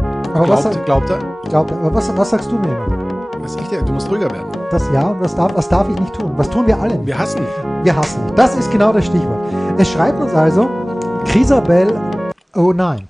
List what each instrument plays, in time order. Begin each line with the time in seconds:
0.00 tuba C#2, trumpet F4, flugelhorn G#4
0.13 davul high
0.24 euphonium F3, trombone C#4, trumpet F#4, flugelhorn A#4, davul high
0.46 tuba G#1, trumpet F4, davul high
0.51 flugelhorn G#4
0.72 euphonium F3, trombone C#4, trumpet A#4, flugelhorn C#5, davul high
0.94 tuba C#2, trumpet G#4, davul low
1.00 flugelhorn B4
1.11 davul high
1.21 euphonium F3, trombone C#4, trumpet F#4, flugelhorn A#4, davul high
1.43 tuba G#1, trumpet F4, flugelhorn G#4, davul high
1.68 euphonium F3, trombone C#4, davul high
1.90 tuba F#2, trumpet C#4, davul low
1.95 flugelhorn G#4
2.06 davul high
2.16 euphonium F#3, trombone A#3, trumpet F#4, flugelhorn A#4, davul high
2.39 tuba C#2, flugelhorn G#4, davul high
2.44 trumpet C#4
2.64 euphonium F#3, trombone A#3, trumpet A#4, flugelhorn C#5, davul high
2.78 trumpet G#4, flugelhorn B4
2.86 tuba F#2, trumpet G#4, flugelhorn B4, davul low
2.90 flugelhorn A#4
2.96 trumpet F#4, flugelhorn A#4
3.00 trumpet G#4, flugelhorn B4, davul high
3.10 euphonium F#3, davul high
3.14 trombone A#3
3.22 davul high
3.28 trumpet F#4, flugelhorn A#4
3.33 tuba D#2, trumpet F#4, davul high
3.40 flugelhorn A#4
3.48 davul high
3.58 euphonium F#3, trombone A#3, davul high
3.81 tuba C#2, davul low
3.86 trumpet F4, flugelhorn G#4
3.96 davul high
4.06 euphonium F3, trombone G#3, trumpet F#4, davul high
4.13 flugelhorn A#4
4.29 tuba G#1, trumpet F4, davul high
4.36 trumpet F#4, flugelhorn A#4
4.45 trumpet F4, flugelhorn G#4
4.53 euphonium F3, trombone G#3, trumpet A#4, flugelhorn C#5, davul high
4.76 tuba C#2, trumpet G#4, flugelhorn B4, davul low
4.90 davul high
5.00 euphonium F3, trumpet F#4, flugelhorn A#4, davul high
5.04 trombone G#3
5.24 tuba G#1, trumpet F4, flugelhorn G#4, davul high
5.47 euphonium F3, trombone G#3, davul high
5.72 tuba F#2, trumpet C#4, flugelhorn G#4, davul low
5.87 davul high
5.95 euphonium F#3, trombone A#3, trumpet F#4, flugelhorn A#4, davul high
6.20 tuba D#2, trumpet C#4, flugelhorn G#4, davul high
6.26 trumpet D#4, flugelhorn F#4
6.31 trumpet F4
6.36 flugelhorn G#4
6.43 euphonium F#3, trombone A#3, trumpet A#4, flugelhorn C#5, davul high
6.67 tuba C#2, flugelhorn A#4, davul low
6.71 trumpet F4
6.90 euphonium F3, trombone G#3, davul high
7.14 tuba G#1, trumpet G#4, flugelhorn C#5, davul high
7.28 davul high
7.37 euphonium F3, trombone G#3, davul high
7.62 tuba C#2, euphonium F3, trombone G#3, trumpet F4, flugelhorn G#4
7.84 trumpet F#4, flugelhorn A#4
8.07 tuba G#1, trumpet F4, flugelhorn G#4
8.30 trumpet A#4, flugelhorn C#5
8.56 tuba C#2, trumpet G#4, flugelhorn B4
8.79 trumpet F#4, flugelhorn A#4
9.03 tuba F2, trumpet F4, flugelhorn G#4
9.50 tuba F#2, euphonium F#3, trombone A#3, trumpet C#4, flugelhorn G#4
9.76 trumpet F#4, flugelhorn A#4
9.99 tuba C#2, trumpet C#4, flugelhorn G#4
10.23 trumpet A#4, flugelhorn C#5
10.34 trumpet G#4, flugelhorn B4
10.47 tuba F#2, trumpet F#4, flugelhorn A#4
10.59 trumpet G#4, flugelhorn B4
10.72 tuba G#1
10.84 trumpet F#4, flugelhorn A#4
10.95 tuba A#1, trumpet F#4, flugelhorn A#4
11.20 tuba C#2
11.42 tuba C#2, euphonium F3, trombone G#3, trumpet F4, flugelhorn G#4, davul low
11.56 davul high
11.65 trumpet F#4, davul high
11.71 flugelhorn A#4
11.89 tuba G#1, trumpet F4, davul high
11.93 flugelhorn G#4
12.13 trumpet A#4, davul high
12.18 flugelhorn C#5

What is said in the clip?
Aber was, Glaubt, sag- glaubt er? glaubt, aber was, was sagst du mir immer? Was ich dir, du musst ruhiger werden. Das ja und was darf, was darf ich nicht tun? Was tun wir alle nicht? Wir hassen nicht. Wir hassen nicht. Das ist genau das Stichwort. Es schreibt uns also Crisabel 09.